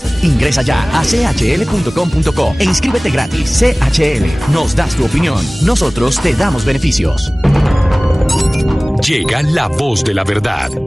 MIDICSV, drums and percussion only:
0, 0, Header, 1, 2, 480
1, 0, Start_track
1, 0, Key_signature, -6, "minor"
1, 0, Tempo, 437956
1, 48, Time_signature, 4, 2, 24, 8
1, 9736, End_track
2, 0, Start_track
2, 0, Title_t, "Drums"
2, 49, Note_on_c, 9, 36, 118
2, 49, Note_on_c, 9, 42, 83
2, 49, Note_on_c, 9, 49, 102
2, 158, Note_off_c, 9, 36, 0
2, 158, Note_off_c, 9, 42, 0
2, 158, Note_off_c, 9, 49, 0
2, 289, Note_on_c, 9, 36, 97
2, 295, Note_on_c, 9, 42, 94
2, 399, Note_off_c, 9, 36, 0
2, 405, Note_off_c, 9, 42, 0
2, 529, Note_on_c, 9, 42, 88
2, 589, Note_off_c, 9, 42, 0
2, 589, Note_on_c, 9, 42, 73
2, 649, Note_off_c, 9, 42, 0
2, 649, Note_on_c, 9, 42, 67
2, 708, Note_off_c, 9, 42, 0
2, 708, Note_on_c, 9, 42, 54
2, 768, Note_off_c, 9, 42, 0
2, 768, Note_on_c, 9, 36, 89
2, 768, Note_on_c, 9, 42, 78
2, 878, Note_off_c, 9, 36, 0
2, 878, Note_off_c, 9, 42, 0
2, 889, Note_on_c, 9, 42, 44
2, 998, Note_off_c, 9, 42, 0
2, 1008, Note_on_c, 9, 39, 127
2, 1014, Note_on_c, 9, 42, 90
2, 1118, Note_off_c, 9, 39, 0
2, 1124, Note_off_c, 9, 42, 0
2, 1128, Note_on_c, 9, 37, 100
2, 1238, Note_off_c, 9, 37, 0
2, 1246, Note_on_c, 9, 42, 69
2, 1249, Note_on_c, 9, 36, 96
2, 1355, Note_off_c, 9, 42, 0
2, 1359, Note_off_c, 9, 36, 0
2, 1487, Note_on_c, 9, 42, 80
2, 1489, Note_on_c, 9, 36, 91
2, 1597, Note_off_c, 9, 42, 0
2, 1598, Note_off_c, 9, 36, 0
2, 1734, Note_on_c, 9, 42, 80
2, 1843, Note_off_c, 9, 42, 0
2, 1849, Note_on_c, 9, 39, 95
2, 1959, Note_off_c, 9, 39, 0
2, 1970, Note_on_c, 9, 42, 80
2, 2079, Note_off_c, 9, 42, 0
2, 2216, Note_on_c, 9, 42, 95
2, 2325, Note_off_c, 9, 42, 0
2, 2328, Note_on_c, 9, 36, 108
2, 2437, Note_off_c, 9, 36, 0
2, 2444, Note_on_c, 9, 42, 85
2, 2553, Note_off_c, 9, 42, 0
2, 2688, Note_on_c, 9, 42, 77
2, 2797, Note_off_c, 9, 42, 0
2, 2928, Note_on_c, 9, 39, 125
2, 2934, Note_on_c, 9, 42, 89
2, 3037, Note_off_c, 9, 39, 0
2, 3043, Note_off_c, 9, 42, 0
2, 3166, Note_on_c, 9, 42, 68
2, 3169, Note_on_c, 9, 39, 102
2, 3276, Note_off_c, 9, 42, 0
2, 3279, Note_off_c, 9, 39, 0
2, 3407, Note_on_c, 9, 42, 77
2, 3516, Note_off_c, 9, 42, 0
2, 3647, Note_on_c, 9, 36, 98
2, 3757, Note_off_c, 9, 36, 0
2, 3888, Note_on_c, 9, 36, 119
2, 3889, Note_on_c, 9, 42, 83
2, 3998, Note_off_c, 9, 36, 0
2, 3998, Note_off_c, 9, 42, 0
2, 4129, Note_on_c, 9, 36, 94
2, 4135, Note_on_c, 9, 42, 92
2, 4238, Note_off_c, 9, 36, 0
2, 4244, Note_off_c, 9, 42, 0
2, 4368, Note_on_c, 9, 42, 87
2, 4428, Note_off_c, 9, 42, 0
2, 4428, Note_on_c, 9, 42, 74
2, 4489, Note_off_c, 9, 42, 0
2, 4489, Note_on_c, 9, 42, 65
2, 4549, Note_off_c, 9, 42, 0
2, 4549, Note_on_c, 9, 42, 53
2, 4609, Note_off_c, 9, 42, 0
2, 4609, Note_on_c, 9, 36, 93
2, 4609, Note_on_c, 9, 42, 77
2, 4718, Note_off_c, 9, 36, 0
2, 4719, Note_off_c, 9, 42, 0
2, 4729, Note_on_c, 9, 42, 44
2, 4839, Note_off_c, 9, 42, 0
2, 4848, Note_on_c, 9, 39, 124
2, 4854, Note_on_c, 9, 42, 87
2, 4958, Note_off_c, 9, 39, 0
2, 4964, Note_off_c, 9, 42, 0
2, 4968, Note_on_c, 9, 37, 98
2, 5078, Note_off_c, 9, 37, 0
2, 5086, Note_on_c, 9, 42, 68
2, 5089, Note_on_c, 9, 36, 95
2, 5196, Note_off_c, 9, 42, 0
2, 5199, Note_off_c, 9, 36, 0
2, 5327, Note_on_c, 9, 42, 78
2, 5329, Note_on_c, 9, 36, 90
2, 5436, Note_off_c, 9, 42, 0
2, 5438, Note_off_c, 9, 36, 0
2, 5574, Note_on_c, 9, 42, 80
2, 5683, Note_off_c, 9, 42, 0
2, 5689, Note_on_c, 9, 39, 97
2, 5798, Note_off_c, 9, 39, 0
2, 5809, Note_on_c, 9, 42, 82
2, 5918, Note_off_c, 9, 42, 0
2, 6055, Note_on_c, 9, 42, 90
2, 6165, Note_off_c, 9, 42, 0
2, 6168, Note_on_c, 9, 36, 102
2, 6277, Note_off_c, 9, 36, 0
2, 6283, Note_on_c, 9, 42, 87
2, 6393, Note_off_c, 9, 42, 0
2, 6528, Note_on_c, 9, 42, 65
2, 6638, Note_off_c, 9, 42, 0
2, 6649, Note_on_c, 9, 37, 93
2, 6649, Note_on_c, 9, 42, 64
2, 6758, Note_off_c, 9, 42, 0
2, 6759, Note_off_c, 9, 37, 0
2, 6768, Note_on_c, 9, 39, 127
2, 6774, Note_on_c, 9, 42, 88
2, 6878, Note_off_c, 9, 39, 0
2, 6884, Note_off_c, 9, 42, 0
2, 7005, Note_on_c, 9, 42, 69
2, 7009, Note_on_c, 9, 39, 99
2, 7115, Note_off_c, 9, 42, 0
2, 7119, Note_off_c, 9, 39, 0
2, 7127, Note_on_c, 9, 39, 70
2, 7237, Note_off_c, 9, 39, 0
2, 7246, Note_on_c, 9, 42, 77
2, 7355, Note_off_c, 9, 42, 0
2, 7487, Note_on_c, 9, 36, 97
2, 7597, Note_off_c, 9, 36, 0
2, 7727, Note_on_c, 9, 42, 83
2, 7728, Note_on_c, 9, 36, 115
2, 7837, Note_off_c, 9, 36, 0
2, 7837, Note_off_c, 9, 42, 0
2, 7968, Note_on_c, 9, 36, 97
2, 7974, Note_on_c, 9, 42, 92
2, 8078, Note_off_c, 9, 36, 0
2, 8084, Note_off_c, 9, 42, 0
2, 8208, Note_on_c, 9, 42, 88
2, 8268, Note_off_c, 9, 42, 0
2, 8268, Note_on_c, 9, 42, 76
2, 8328, Note_off_c, 9, 42, 0
2, 8328, Note_on_c, 9, 42, 66
2, 8388, Note_off_c, 9, 42, 0
2, 8388, Note_on_c, 9, 42, 53
2, 8447, Note_off_c, 9, 42, 0
2, 8447, Note_on_c, 9, 42, 77
2, 8448, Note_on_c, 9, 36, 90
2, 8557, Note_off_c, 9, 36, 0
2, 8557, Note_off_c, 9, 42, 0
2, 8568, Note_on_c, 9, 42, 45
2, 8677, Note_off_c, 9, 42, 0
2, 8687, Note_on_c, 9, 39, 127
2, 8693, Note_on_c, 9, 42, 84
2, 8797, Note_off_c, 9, 39, 0
2, 8803, Note_off_c, 9, 42, 0
2, 8807, Note_on_c, 9, 37, 99
2, 8917, Note_off_c, 9, 37, 0
2, 8925, Note_on_c, 9, 42, 69
2, 8929, Note_on_c, 9, 36, 97
2, 9035, Note_off_c, 9, 42, 0
2, 9038, Note_off_c, 9, 36, 0
2, 9166, Note_on_c, 9, 42, 79
2, 9168, Note_on_c, 9, 36, 91
2, 9276, Note_off_c, 9, 42, 0
2, 9278, Note_off_c, 9, 36, 0
2, 9413, Note_on_c, 9, 42, 83
2, 9522, Note_off_c, 9, 42, 0
2, 9528, Note_on_c, 9, 39, 97
2, 9638, Note_off_c, 9, 39, 0
2, 9648, Note_on_c, 9, 42, 82
2, 9736, Note_off_c, 9, 42, 0
2, 9736, End_track
0, 0, End_of_file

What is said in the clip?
Ingresa ya a chl.com.co e inscríbete gratis. CHL, nos das tu opinión. Nosotros te damos beneficios. Llega la voz de la verdad